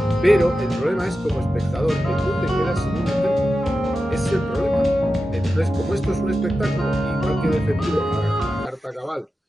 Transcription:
Already playing: tine electric piano F3 A#3, tenor saxophone C4
0.00 tine electric piano D#4 G#4
0.11 kick, closed hi-hat
0.27 slap bass C#2, tine electric piano F3 A#3 D#4 G#4
0.40 kick, closed hi-hat
0.57 slap bass A#2, snare
0.70 snare, closed hi-hat
0.85 tine electric piano F3 A#3 D#4 A#4
0.99 slap bass A#1, open hi-hat
1.17 muted slap bass stroke
1.29 slap bass F#1, tine electric piano D#3 G#3 C#4 F4, kick, closed hi-hat
1.60 closed hi-hat
1.76 slap bass F#1, kick
1.88 tine electric piano D#3 G#3 C#4 G#4, tenor saxophone D#4, snare, closed hi-hat
2.05 tine electric piano D#3 G#3 C#4 F4, tenor saxophone F4
2.18 kick, snare, closed hi-hat
2.35 slap bass F#1
2.47 tenor saxophone F#4, kick, closed hi-hat
2.63 slap bass F#1, tenor saxophone F4
2.76 slap bass C#2, tenor saxophone D#4, kick, closed hi-hat
2.94 slap bass A#1, snare
3.06 tenor saxophone C#4, snare, closed hi-hat
3.23 tine electric piano D#3 G#3 C#4 G#4
3.37 slap bass C#2, closed hi-hat
3.64 slap bass D#2, tine electric piano D#3 G#3 C#4 G#4, tenor saxophone C4, kick, closed hi-hat
3.83 tine electric piano D#3 G#3 C#4 D#4, snare
3.94 tenor saxophone A#3, closed hi-hat
4.12 slap bass F#1, kick, snare
4.25 snare, closed hi-hat
4.55 tenor saxophone C#4, kick, closed hi-hat
4.72 slap bass D#2, tine electric piano D#3 G#3 C#4 F4
4.84 kick, closed hi-hat
5.01 slap bass A#1, tine electric piano D#3 G#3 C#4 D#4
5.14 kick, closed hi-hat
5.32 slap bass F#2, snare
5.44 snare, closed hi-hat
5.60 tine electric piano D#3 G#3 C#4 F4
5.74 slap bass D#2, open hi-hat
5.91 slap bass C#2
6.03 slap bass C#2, tine electric piano D#3 G#3 C#4 F4, kick, closed hi-hat
6.33 closed hi-hat
6.50 slap bass C#2, kick
6.63 tine electric piano D#3 G#3 C#4 D#4, tenor saxophone D#4, snare, closed hi-hat
6.79 tine electric piano D#3 G#3 C#4 D#4, tenor saxophone F4
6.93 kick, snare, closed hi-hat
7.10 slap bass C#2
7.22 tenor saxophone F#4, kick, closed hi-hat
7.37 slap bass C#2, tenor saxophone F4
7.49 slap bass G#1, tenor saxophone D#4, kick, closed hi-hat
7.70 slap bass F2
7.80 tenor saxophone G#4, snare, closed hi-hat
7.98 tine electric piano D#3 G#3 C#4 F4
8.12 slap bass G#1, closed hi-hat
8.40 slap bass A#2, tine electric piano D#3 G#3, tenor saxophone F4, kick, closed hi-hat
8.44 tine electric piano C#4 F4
8.57 tine electric piano D#3 G#3 C#4 G#4

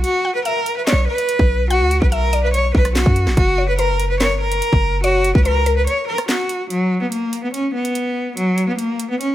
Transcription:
0.04 cello F#4, closed hi-hat
0.25 synth pluck F#5
0.35 cello B4
0.45 cello A#4, synth pluck E5, closed hi-hat
0.66 closed hi-hat
0.77 cello B4
0.87 cello C#5, synth pluck D5, snare, clap, closed hi-hat
0.92 808-style bass B1
1.08 cello B4
1.18 closed hi-hat
1.29 closed hi-hat
1.39 808-style bass B1, kick
1.70 cello F#4, synth pluck F#5, closed hi-hat
1.81 808-style bass D2
1.91 closed hi-hat
2.02 808-style bass B1, cello B4, kick
2.12 cello A#4, synth pluck E5, closed hi-hat
2.33 synth pluck D5, closed hi-hat
2.43 cello B4
2.54 cello C#5, closed hi-hat
2.75 808-style bass B1, cello B4, kick
2.85 cross-stick, closed hi-hat
2.96 cello F#4, snare, clap
3.06 808-style bass F#2, kick
3.16 closed hi-hat
3.27 808-style bass A#1, snare
3.37 808-style bass F#1, cello F#4, kick, closed hi-hat
3.58 synth pluck C#5
3.68 cello B4
3.79 cello A#4, synth pluck B4, closed hi-hat
4.00 closed hi-hat
4.10 cello B4
4.20 synth pluck A#4, cello C#5, snare, clap, closed hi-hat
4.31 808-style bass G1
4.41 cello A#4
4.46 808-style bass F#1
4.52 closed hi-hat
4.62 closed hi-hat
4.73 808-style bass F#1, kick
5.04 cello F#4, synth pluck C#5, closed hi-hat
5.24 closed hi-hat
5.35 808-style bass C#2, cello B4, kick
5.45 cello A#4, synth pluck B4, closed hi-hat
5.66 synth pluck A#4, closed hi-hat
5.77 cello B4
5.87 cello C#5, closed hi-hat
6.08 cello A#4
6.18 cross-stick, closed hi-hat
6.29 cello F#4, snare, clap
6.49 closed hi-hat
6.70 cello F#3, closed hi-hat
7.02 cello B3
7.12 cello A#3, closed hi-hat
7.33 closed hi-hat
7.43 cello B3
7.54 cello C#4, closed hi-hat
7.75 cello B3
7.85 closed hi-hat
7.95 closed hi-hat
8.37 cello F#3, closed hi-hat
8.58 closed hi-hat
8.68 cello B3
8.79 cello A#3, closed hi-hat
9.00 closed hi-hat
9.10 cello B3
9.20 cello C#4, closed hi-hat

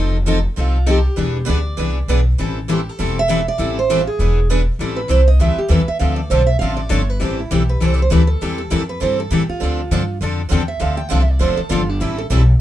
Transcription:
Already playing: upright bass F1, steel-string acoustic guitar F3 C4 D#4 A4
0.26 steel-string acoustic guitar F3 C4 D#4 A4
0.56 upright bass C2, steel-string acoustic guitar F3 C4 D#4 F4 A4
0.87 steel-string acoustic guitar F3 C4 D#4 G4 A4
1.16 upright bass E1, steel-string acoustic guitar E3 B3 D4 G#4 B4
1.45 upright bass D2, steel-string acoustic guitar E3 B3 D4 G#4 B4
1.50 steel-string acoustic guitar D5
1.77 upright bass C2, steel-string acoustic guitar E3 B3 D4 G#4 B4
2.08 upright bass B1, steel-string acoustic guitar E3 B3 D4 G#4 B4
2.38 upright bass A1, steel-string acoustic guitar E3 G3 C4 E4 A4
2.68 steel-string acoustic guitar E3 G3 C4 E4 A4
2.72 steel-string acoustic guitar G4
2.89 steel-string acoustic guitar A4
2.99 upright bass E1, steel-string acoustic guitar E3 G3 C4 E4 A4
3.19 steel-string acoustic guitar E5
3.28 steel-string acoustic guitar E3 G3 C4 E4 A4
3.48 steel-string acoustic guitar D5
3.59 upright bass A1, steel-string acoustic guitar E3 G3 C4 E4 A4
3.79 steel-string acoustic guitar C5
3.90 steel-string acoustic guitar E3 G3 C4 E4 A4
4.01 steel-string acoustic guitar F4
4.07 steel-string acoustic guitar G#4
4.19 upright bass E1, steel-string acoustic guitar E3 B3 D4 G#4 B4
4.50 steel-string acoustic guitar E3 B3 D4 G#4 B4
4.79 upright bass A1, steel-string acoustic guitar E3 G3 C4 E4 A4
4.96 steel-string acoustic guitar B4
5.09 upright bass C2, steel-string acoustic guitar E3 G3 C4 E4 A4 C5
5.28 steel-string acoustic guitar D#5
5.39 upright bass D2, steel-string acoustic guitar E3 G3 C4 E4 A4 E5
5.56 steel-string acoustic guitar G4, muted upright bass stroke
5.68 upright bass E2, steel-string acoustic guitar E3 G3 C4 E4 A4 B4
5.87 steel-string acoustic guitar E5, muted upright bass stroke
5.99 upright bass D2, steel-string acoustic guitar D3 F3 C4 D4 A4 F5
6.16 steel-string acoustic guitar D5
6.30 upright bass B1, steel-string acoustic guitar D3 F3 C4 D4 A4 C5
6.47 steel-string acoustic guitar E5
6.59 upright bass A1, steel-string acoustic guitar D3 F3 C4 D4 A4 F5
6.77 steel-string acoustic guitar D5
6.90 upright bass G1, steel-string acoustic guitar D3 F3 C4 D4 A4 C#5
7.10 steel-string acoustic guitar B4
7.21 upright bass A1, steel-string acoustic guitar E3 G3 C4 E4 A4 C5
7.40 steel-string acoustic guitar E4
7.51 upright bass B1, steel-string acoustic guitar E3 G3 C4 E4 G4 A4
7.69 steel-string acoustic guitar B4
7.81 upright bass C2, steel-string acoustic guitar E3 G3 C4 E4 A4 C5
7.94 steel-string acoustic guitar D5
8.02 steel-string acoustic guitar C5
8.10 upright bass D2, steel-string acoustic guitar E3 G3 C4 E4 A4 B4
8.27 steel-string acoustic guitar A4
8.41 upright bass E2, steel-string acoustic guitar E3 G3 C4 E4 G4 A4
8.58 steel-string acoustic guitar A4
8.70 upright bass F2, steel-string acoustic guitar E3 G3 C4 E4 A4 A#4
8.89 steel-string acoustic guitar B4
9.00 upright bass G2, steel-string acoustic guitar E3 G3 C4 E4 A4 C5
9.20 steel-string acoustic guitar A4
9.30 upright bass A2, steel-string acoustic guitar E3 G3 C4 E4 G4 A4
9.49 steel-string acoustic guitar F4, muted upright bass stroke
9.60 upright bass D2, steel-string acoustic guitar D3 F3 C4 D4 A4
9.91 upright bass G2, steel-string acoustic guitar D3 F3 C4 D4 A4
10.21 upright bass F2, steel-string acoustic guitar D3 F3 C4 D4 A4
10.49 upright bass E2, steel-string acoustic guitar D3 F3 C4 D4 A4 G5
10.68 steel-string acoustic guitar E5
10.79 upright bass D2, steel-string acoustic guitar D3 F3 C4 D4 A4 F5
10.97 steel-string acoustic guitar G5
11.09 upright bass C2, steel-string acoustic guitar D3 F3 C4 D4 A4 F5
11.22 steel-string acoustic guitar E5
11.31 steel-string acoustic guitar D5
11.39 upright bass F1, steel-string acoustic guitar D3 F3 C4 D4 A4 C5
11.57 steel-string acoustic guitar A4, muted upright bass stroke
11.69 upright bass G1, steel-string acoustic guitar D3 F3 C4 D4 F4 A4
11.89 steel-string acoustic guitar D4
12.00 upright bass A1, steel-string acoustic guitar E3 G3 C4 E4 A4
12.18 steel-string acoustic guitar A4
12.30 upright bass B1, steel-string acoustic guitar E3 G3 C4 E4 A4

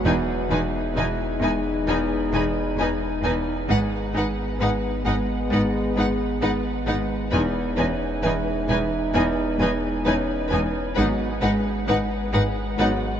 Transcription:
Already playing: harp G#3, celesta C#5
0.05 double bass section E1, sub bass E1, cello section E2, harp E2, french horn section G#3 D#4, viola section D#4, violin section B4 G#5
0.50 double bass section E1, cello section E2, harp E3, viola section D#4, violin section B4 G#5
0.96 double bass section E1, cello section E2, harp E3, viola section D#4, violin section B4 G#5
1.41 double bass section E1, cello section E2, harp E3, viola section D#4, violin section B4 G#5
1.87 double bass section E1, cello section E2, harp E2, viola section D#4, violin section B4 G#5
2.32 double bass section E1, cello section E2, harp E2, viola section D#4, violin section B4 G#5
2.77 double bass section E1, cello section E2, harp E2, viola section D#4, violin section B4 G#5
3.23 double bass section E1, cello section E2, harp E2, viola section D#4, violin section B4 G#5
3.68 double bass section G#1, sub bass G#1, harp G#2, cello section G#2, french horn section G#3 B3, viola section D#4, violin section B4 F#5
4.14 double bass section G#1, cello section G#2, harp G#3, viola section D#4, violin section B4 F#5
4.59 double bass section G#1, cello section G#2, harp G#3, viola section D#4, celesta B4, violin section B4 F#5
5.05 double bass section G#1, cello section G#2, harp G#3, viola section D#4, violin section B4 F#5
5.50 double bass section G#1, harp G#2, cello section G#2, viola section D#4, violin section B4 F#5
5.96 double bass section G#1, harp G#2, cello section G#2, viola section D#4, violin section B4 F#5
6.41 double bass section G#1, harp G#2, cello section G#2, viola section D#4, violin section B4 F#5
6.86 double bass section G#1, harp G#2, cello section G#2, viola section D#4, violin section B4 F#5
7.31 sub bass E1, double bass section E1, harp E2, cello section E2, french horn section G#3 D#4, viola section D#4, violin section B4 G#5
7.76 double bass section E1, cello section E2, harp E3, celesta C#4 C#5, viola section D#4, violin section B4 G#5
8.23 double bass section E1, cello section E2, harp E3, viola section D#4, violin section B4 G#5
8.68 double bass section E1, cello section E2, harp E3, viola section D#4, violin section B4 G#5
9.13 double bass section E1, harp E2, cello section E2, viola section D#4, violin section B4 G#5
9.59 double bass section E1, harp E2, cello section E2, viola section D#4, violin section B4 G#5
10.05 double bass section E1, harp E2, cello section E2, celesta C#4 C#5, viola section D#4, violin section B4 G#5
10.49 double bass section E1, harp E2, cello section E2, viola section D#4, violin section B4 G#5
10.95 sub bass G#1, double bass section G#1, harp G#2, cello section G#2, french horn section F#3 B3, viola section D#4, violin section B4 F#5
11.41 double bass section G#1, cello section G#2, harp G#3, viola section D#4, violin section B4 F#5
11.87 double bass section G#1, cello section G#2, harp G#3, viola section D#4, violin section B4 F#5
12.33 double bass section G#1, cello section G#2, harp G#3, viola section D#4, violin section B4 F#5
12.78 double bass section G#1, harp G#2, cello section G#2, french horn section F#3 B3, viola section D#4, violin section B4 F#5

